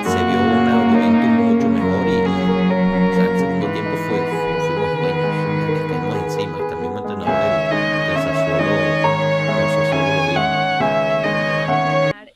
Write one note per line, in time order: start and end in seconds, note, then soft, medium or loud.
0.06 1.77 F#2 soft
0.06 1.82 A#3 medium
0.06 0.96 F#4 soft
0.29 0.63 C#3 soft
0.51 0.85 C#4 soft
0.73 1.07 A#4 soft
0.94 1.39 D#4 soft
0.94 1.29 C#5 soft
1.16 1.51 C#4 soft
1.38 1.73 A#3 soft
1.38 1.82 C#4 soft
1.60 1.94 C#3 soft
1.81 3.58 F#2 soft
1.81 3.62 F#3 medium
1.81 2.27 A#4 soft
2.04 2.39 A#3 soft
2.25 2.61 C#4 soft
2.25 2.72 G#4 soft
2.48 2.84 A#4 soft
2.69 3.63 A#4 soft
2.69 3.06 C#5 soft
2.93 3.29 C#4 soft
3.16 3.53 A#3 soft
3.39 3.62 C#3 soft
3.61 5.41 G#2 soft
3.61 4.56 E3 soft
3.61 6.81 B4 soft
3.86 4.22 D#4 soft
4.08 4.45 B3 soft
4.32 4.68 G#4 soft
4.54 6.37 D#3 soft
4.54 4.91 B4 soft
4.76 5.13 G#4 soft
5.01 5.36 B3 soft
5.23 5.59 G#3 soft
5.45 7.22 G#2 soft
5.68 6.04 D#3 soft
5.91 6.27 B3 soft
6.14 6.50 G#4 soft
6.37 6.73 B4 soft
6.59 6.95 G#4 soft
6.81 7.18 B3 soft
7.05 7.27 G#3 soft
7.25 9.00 C#2 soft
7.25 10.76 D#3 soft
7.25 10.76 C#5 soft
7.25 7.72 E5 soft
7.25 9.00 G#5 medium
7.70 8.12 G#3 soft
7.70 8.12 D#4 soft
7.70 8.17 D#5 soft
8.15 8.56 C#4 soft
8.15 8.60 E5 soft
8.15 8.56 E5 soft
8.59 9.00 G#3 soft
8.59 9.00 D#4 soft
8.59 9.05 D#5 soft
9.04 9.75 G#2 soft
9.04 9.93 C#5 soft
9.04 10.76 A#5 medium
9.48 9.88 G#3 soft
9.48 9.88 E5 soft
9.92 10.32 C#4 soft
9.92 10.32 E5 soft
9.92 10.37 G#5 medium
10.35 10.76 G#3 soft
10.35 10.76 E5 soft
10.35 10.82 F#5 soft
10.80 12.11 C#2 soft
10.80 12.11 D#3 soft
10.80 12.11 C#5 soft
10.80 11.25 E5 medium
10.80 11.65 G#5 medium
11.24 11.64 G#3 soft
11.24 11.64 D#4 soft
11.24 11.68 D#5 soft
11.68 12.08 C#4 soft
11.68 12.11 C#5 soft
11.68 12.08 E5 soft
11.68 12.11 F#5 medium